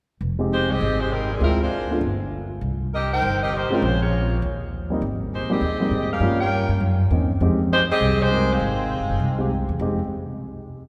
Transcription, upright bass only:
0.21 F1
0.69 C2
0.80 G#1
1.40 D2
2.01 G1
2.61 C2
3.22 G1
3.71 muted upright bass stroke
3.82 A#1
4.42 D#2
5.02 G#1
5.50 muted upright bass stroke
5.61 D#2
5.91 G#2
6.20 G2
6.69 G2
6.80 F#2
7.10 E2
7.40 F2
7.89 muted upright bass stroke
8.00 C2
8.60 G#1
9.00 G1
9.10 F#1
9.19 C2
9.69 E2
9.79 F1

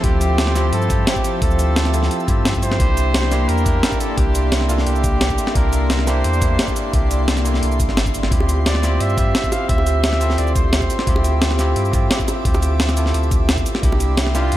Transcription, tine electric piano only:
Already playing: C4 E4 F4 G4 A4
0.02 C4 E4 F4 G4
0.55 C4 E4 F4 G4
0.88 C4 E4 F4 G4
1.40 C4 E4 F4 G4
1.93 C4 E4 F4 A4
2.26 C4 E4 F4 G4
2.78 A#3 D4 E4 G4
3.31 A#3 D4 E4 G4
3.65 A#3 D4 E4 G4
4.16 A#3 D4 E4 G4
4.68 A#3 D4 E4 A4
5.54 A#3 D4 E4 G4
6.06 A#3 D4 E4 G4
6.40 A#3 D4 E4 G4
6.92 A#3 D4 E4 G4
7.44 A#3 D4 E4 A4
8.30 C4 E4 F4 G4
8.82 C4 E4 F4 G4
9.16 C4 E4 F4 G4
9.68 C4 E4 F4 G4
10.19 C4 E4 F4 A4
11.06 C4 E4 F4 G4
11.58 C4 E4 F4 G4
11.92 C4 E4 F4 G4
12.44 C4 E4 F4 G4
12.95 C4 E4 F4 A4
13.82 A#3 D4 E4 G4
14.34 A#3 D4 E4 G4

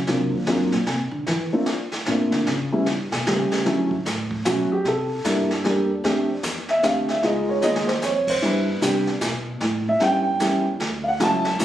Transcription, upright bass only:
0.08 C3
0.32 D#2
0.47 F#2
0.72 A#2
0.87 C3
1.11 D3
1.27 E3
2.08 A#2
2.32 D3
2.48 C#3
2.88 G2
3.12 B2
3.27 C#3
3.65 D3
4.05 A2
4.45 B2
4.70 muted upright bass stroke
4.85 C3
5.25 G2
5.64 E2
6.04 F2
6.43 E2
6.83 D2
7.22 C#2
7.62 D#2
8.01 F2
8.42 G2
8.81 C3
9.21 B2
9.61 A2
10.00 G2
10.40 E2
10.80 D2
11.20 C#2
11.59 B1

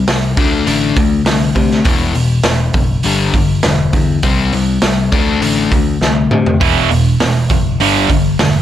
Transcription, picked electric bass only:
0.08 C2
0.37 D2
0.67 A1
0.97 D2
1.25 C2
1.55 C3
1.85 E1
2.13 E1
2.44 E1
2.74 F#1
3.04 G1
3.33 G1
3.64 E1
3.93 E2
4.24 C2
4.53 C2
4.83 C2
5.12 D2
5.41 A1
5.71 D2
6.01 C2
6.31 C3
6.61 E1
6.90 E1
7.21 E1
7.50 F#1
7.80 G1
8.10 G1
8.39 E1

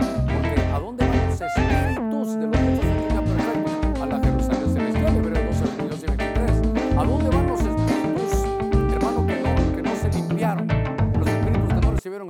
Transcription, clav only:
Already playing: A#3 C4 E4 G4
0.29 A#3 D#4 E4 G4
0.43 A#3 D#4 E4 A4
0.56 A3 C4 D#4 G4
1.00 A3 C4 D#4 G4
1.12 A3 C4 D#4 G4
1.55 A3 C4 D#4 G4
1.68 A3 C4 D#4 G4
2.53 A3 C4 D#4 G4
2.81 A3 C4 D#4 G4
3.37 G#3 D4 D#4 G4
3.44 A3
4.78 A3 D4 D#4 A4
4.94 A3 D4 D#4 F4
5.34 A3 D4 D#4 G4
6.19 A3 D4 D#4 G4
6.75 G#3 D4 D#4 G4
6.82 A3
7.31 A3 D4 D#4 G4
7.87 A3 D4 D#4 F4
7.96 G4
9.28 A3 D4 D#4 A4
9.44 A3 D4 D#4 G4
9.84 A3 D4 D#4 G4
10.69 A3 D4 D#4 A4
11.26 A3 D4 D#4 G4

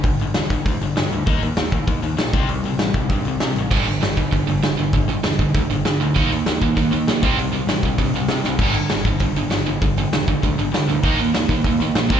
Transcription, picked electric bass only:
0.03 G1
0.20 G1
0.35 E1
0.50 G1
0.65 D2
0.80 G1
0.96 G2
1.11 D2
1.27 D#2
1.42 D#2
1.57 D#2
1.72 D#2
1.88 D#2
2.03 D#2
2.17 A#1
2.33 C2
2.49 C2
2.63 C2
2.77 A1
2.94 C2
3.09 G2
3.24 C2
3.41 C3
3.56 A1
3.71 G1
3.86 G1
4.02 G1
4.17 G1
4.32 G1
4.48 G1
4.63 G1
4.79 G1
4.93 G1
5.08 G1
5.23 E1
5.39 G1
5.55 D2
5.70 G1
5.85 G2
6.00 D2
6.16 D#2
6.31 D#2
6.46 D#2
6.62 D#2
6.77 D#2
6.90 D#2
7.06 B1
7.22 C2
7.37 C2
7.52 C2
7.66 A1
7.83 C2
7.98 G2
8.13 C2
8.28 C3
8.43 C2
8.58 G1
8.73 G1
8.90 G1
9.04 G1
9.20 G1
9.35 G1
9.50 G1
9.66 G1
9.81 G1
9.97 G1
10.13 E1
10.28 G1
10.44 D2
10.57 G1
10.73 G2
10.87 D2
11.03 D#2
11.19 D#2
11.35 D#2
11.49 D#2
11.64 D#2
11.79 D#2
11.94 A#1
12.10 C2

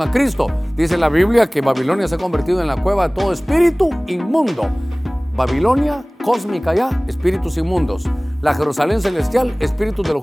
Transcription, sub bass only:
0.05 G#1
0.91 B1
2.05 A1
2.34 G#1
3.20 G#1
3.48 G#1
3.91 B1
4.63 C#2
5.48 E2
6.62 D#2
6.91 C#2
7.77 C#2
8.05 C#2
8.48 E2
9.19 G#1
10.05 B1

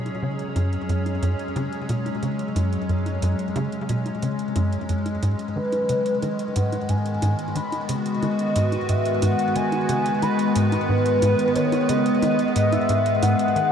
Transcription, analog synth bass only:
Already playing: B2
0.22 C#3
0.56 F#2
0.89 F#2
1.22 F#2
1.56 C#3
1.89 B2
2.23 C#3
2.56 F#2
2.89 F#2
3.22 F#2
3.56 C#3
3.89 B2
4.22 C#3
4.56 F#2
4.89 F#2
5.23 G#2
5.56 D#3
5.89 C#3
6.22 D#3
6.56 G#2
6.89 G#2
7.22 G#2
7.56 D#3
7.89 C#3
8.22 D#3
8.56 G#2
8.89 G#2
9.22 G#2
9.56 D#3
9.89 C#3
10.22 D#3
10.56 G#2
10.89 G#2
11.22 G#2
11.56 D#3
11.89 C#3
12.22 D#3
12.56 G#2
12.89 G#2
13.22 G#2
13.56 D#3

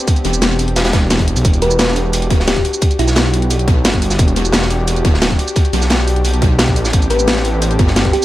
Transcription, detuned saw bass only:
0.25 E1
1.28 E1
1.36 B1
1.45 E1
2.31 D1
2.99 B1
3.85 G1
4.19 E1
5.05 D1
5.73 B1
6.42 B1
6.76 A1
6.93 A1
7.79 G1

